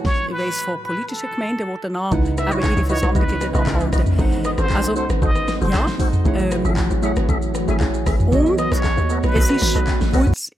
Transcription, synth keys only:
\new Staff \with { instrumentName = "Synth keys" } { \time 4/4 \key cis \minor \tempo 4 = 116 r1 | <cis gis dis' e' b' fis''>4~ <cis gis dis' e' b' fis''>16 r16 <cis gis dis' e' b' dis''>4 r16 <cis gis e' b' dis'' e''>4 r16 | <gis dis' a' bis' fis''>4~ <gis dis' a' bis' fis''>16 r16 <gis dis' a' bis' fis''>4. r8 <gis dis' a' bis' fis''>8 | <a e' gis' cis'' fis''>4~ <a e' gis' cis'' fis''>16 r16 <a e' gis' cis'' fis''>4 r16 <a e' gis' cis'' gis''>4 r16 |
<b fis' a' cis'' dis''>4~ <b fis' a' cis'' dis''>16 r16 <b fis' a' cis'' fis''>4. r8 <b fis' a' cis'' fis''>8 | }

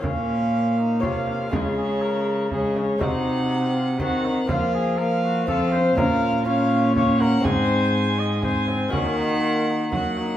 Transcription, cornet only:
\new Staff \with { instrumentName = "Cornet" } { \time 3/4 \key bes \minor \tempo 4 = 121 des'4. ees'8 f'4 | f'8 aes'8 bes'4 aes'8 des'8 | ees'4. f'8 ges'8 ees'8 | f'8 aes'8 bes'8 ges'8 a'8 c''8 |
bes'4 des''4 des''8 bes'8 | c''4. ees''8 c''8 c'8 | des'8 ees'8 f'8 ees'8 ges'8 ees'8 | }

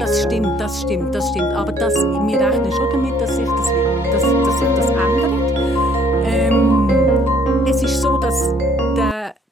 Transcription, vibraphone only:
\new Staff \with { instrumentName = "Vibraphone" } { \time 6/4 \key bes \minor \tempo 4 = 158 aes'8 r8 f'8 des'8 r4. f'8 r8 aes'8 des'8 r8 | c''8 r8 bes'8 des'8 r8 f'8 r8 bes'8 r8 c''8 des'8 r8 | c''8 r8 bes'8 des'8 r8 f'8 r8 bes'8 r8 c''8 des'8 r8 | c''8 r8 bes'8 des'8 r8 f'8 r8 bes'8 r8 c''8 des'8 r8 | }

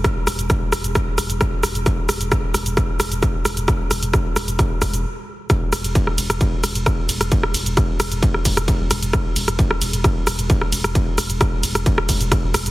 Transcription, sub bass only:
\new Staff \with { instrumentName = "Sub bass" } { \clef bass \time 4/4 \tempo 4 = 132 r16 e,,16 e,,16 e,,16 r16 e,,16 e,,16 e,,16 r16 e,,16 e,,16 e,,16 r16 e,,16 e,,16 e,,16 | r16 e,,16 e,,16 e,,16 r16 e,,16 e,,16 e,,16 r16 e,,16 e,,16 e,,16 r16 e,,16 e,,16 e,,16 | r16 e,,16 e,,16 e,,16 r16 e,,16 e,,16 e,,16 r16 e,,16 e,,16 e,,16 r4 | r16 e,,16 e,,16 e,,16 r16 e,,16 e,,16 e,,16 r16 e,,16 e,,16 e,,16 r16 e,,16 e,,16 e,,16 |
r16 e,,16 e,,16 e,,16 r16 e,,16 e,,16 e,,16 r16 e,,16 e,,16 e,,16 r16 e,,16 e,,16 e,,16 | r16 e,,16 e,,16 e,,16 r16 e,,16 e,,16 e,,16 r16 e,,16 e,,16 e,,16 r16 e,,16 e,,16 e,,16 | r16 e,,16 e,,16 e,,16 r16 e,,16 e,,16 e,,16 r16 e,,16 e,,16 e,,16 r16 e,,16 e,,16 e,,16 | }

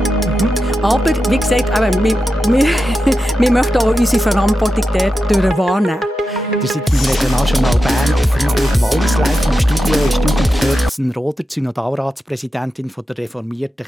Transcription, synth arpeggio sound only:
\new Staff \with { instrumentName = "Synth arpeggio sound" } { \time 4/4 \key gis \minor \tempo 4 = 176 gis'8 gis'8 ais'8 gis'8 gis'8 ais'8 gis'8 gis'8 | gis'8 gis'8 ais'8 gis'8 gis'8 ais'8 gis'8 gis'8 | ais'8 gis'8 gis'8 ais'8 gis'8 gis'8 ais'8 gis'8 | gis'8 ais'8 gis'8 gis'8 ais'8 gis'8 gis'8 ais'8 |
gis'8 gis'8 ais'8 gis'8 gis'8 ais'8 gis'8 gis'8 | r1 | r1 | r1 | }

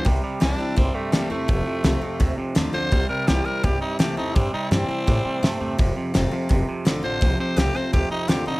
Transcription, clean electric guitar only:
\new Staff \with { instrumentName = "Clean electric guitar" } { \clef bass \time 4/4 \key c \mixolydian \tempo 4 = 168 <c g>8 <c g>8 <c g>8 <c g>8 <c g>8 <c g>8 <c a>8 <c a>8 | <f, c>8 <f, c>8 <f, c>8 <f, c>8 <f, c>8 <f, c>8 <f, d>8 <f, d>8 | <c g>8 <c g>8 <c g>8 <c g>8 <c g>8 <c g>8 <c a>8 <c a>8 | <c g>8 <c g>8 <c g>8 <c g>8 <c g>8 <c g>8 <c a>8 <c a>8 |
<f, c>8 <f, c>8 <f, c>8 <f, c>8 <f, c>8 <f, c>8 <f, d>8 <f, d>8 | <f, c>8 <f, c>8 <f, c>8 <f, c>8 <f, c>8 <f, c>8 <f, d>8 <f, d>8 | }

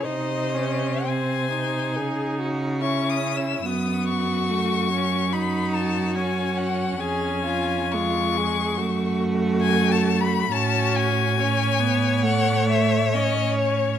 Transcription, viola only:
\new Staff \with { instrumentName = "Viola" } { \time 4/4 \key fis \dorian \tempo 4 = 70 dis'8 cis'8 bis8 dis'4. cis'4 | b4 a8 cis'8 dis'4 cis'4 | cis'4 gis4 a2 | cis'4 cis'8 b8 a4 cis'4 | }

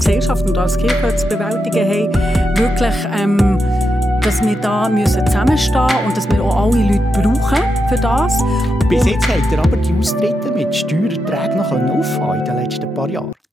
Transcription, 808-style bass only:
\new Staff \with { instrumentName = "808-style bass" } { \clef bass \time 4/4 \key e \minor \tempo 4 = 72 e,,4. r4 e,,16 e,,8. r8 | b,,4~ b,,16 r8. b,,16 b,,16 b,,8 r8 a,,8~ | a,,2~ a,,8 a,,16 a,,8. d,8 | r1 | }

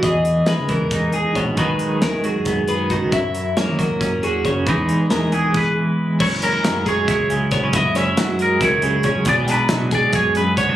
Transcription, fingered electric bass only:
\new Staff \with { instrumentName = "Fingered electric bass" } { \clef bass \time 7/8 \key fis \mixolydian \tempo 4 = 136 e,4 e16 cis8 e,8. dis,8 ais,,8 | dis,8 r8 dis,16 gis,,8 fis,4~ fis,16 cis,8 | fis,4 fis16 dis8 fis,8. e,8 fis,8 | e,8 r8 e,16 dis,8 b,,16 r4. |
fis,,4 fis,4 cis,4 ais,,16 fis,,16 | fis,,4 fis,4 cis,4 ais,,16 fis,16 | b,,4 b,4 fis,4 d,16 b,,16 | }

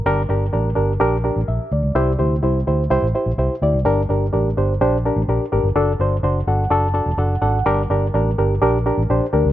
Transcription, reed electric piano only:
<<
  \new Staff \with { instrumentName = "Reed electric piano" } { \time 4/4 \key g \dorian \tempo 4 = 126 << { r2. e''8 d''8~ | d''8 r2. r8 | r1 | r4. fis''8 a''8 a''8 fis''8 fis''8 |
r1 | } \\ { <d' g' bes'>8 <d' g' bes'>8 <d' g' bes'>8 <d' g' bes'>8 <d' g' bes'>8 <d' g' bes'>8 r4 | <e' g' c''>8 <e' g' c''>8 <e' g' c''>8 <e' g' c''>8 <e' g' c''>8 <e' g' c''>8 <e' g' c''>8 <e' g' d''>8 | <d' g' bes'>8 <d' g' bes'>8 <d' g' bes'>8 <d' g' c''>8 <d' g' c''>8 <d' g' bes'>8 <d' g' bes'>8 <d' g' bes'>8 | <d' fis' a'>8 <d' fis' c''>8 <d' fis' c''>8 <d' fis' a'>8 <d' fis' a'>8 <d' fis' a'>8 <d' fis' a'>8 <d' fis' a'>8 |
<d' g' bes'>8 <d' g' bes'>8 <d' g' bes'>8 <d' g' bes'>8 <d' g' bes'>8 <d' g' bes'>8 <d' g' c''>8 <d' g' bes'>8 | } >> }
  \new Staff \with { instrumentName = "Reed electric piano" } { \clef bass \time 4/4 \key g \dorian g,4. r2 r8 | c4. r2 r8 | g,4. r2 r8 | r1 |
g,4. r2 r8 | }
>>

